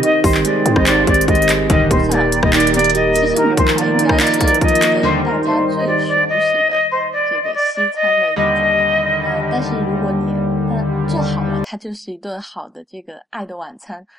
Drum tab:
HH |x-----------o-----------x-----------x-----------x-----------x---x---x---x---x---x---x-----------|x-----------x-----------x-----------x-----------x---x---x---x--x--x--x--x-----------x-----------|x-----------x-----------x-----------x-----------x---x---x---x---x---x---x---x---x---x-----------|------------------------------------------------------------------------------------------------|
CP |------------------x-----------------------------x-----------------------------------x-----------|------------------------------------------------x-----------------------------------------------|------------------x-----------------------------x-----------------------------------x-----------|------------------------------------------------------------------------------------------------|
SD |------------------------------------------r-----------------------------------------------------|------------------------------------------r-----------------------------------------------------|------------------------------------------r-----------------------------------------------------|------------------------------------------------------------------------------------------------|
BD |------------o-----------------------------o-----------------o-----------o-----------------------|o-----------o-----------------------------o-----------------------------------------------------|------------o-----------------------------o-----------------o-----------o-----------------------|------------------------------------------------------------------------------------------------|

HH |------------------------------------------------------------------------------------------------|------------------------------------------------------------------------------------------------|------------------------------------------------------------------------------------------------|
CP |------------------------------------------------------------------------------------------------|------------------------------------------------------------------------------------------------|------------------------------------------------------------------------------------------------|
SD |------------------------------------------------------------------------------------------------|------------------------------------------------------------------------------------------------|------------------------------------------------------------------------------------------------|
BD |------------------------------------------------------------------------------------------------|------------------------------------------------------------------------------------------------|------------------------------------------------------------------------------------------------|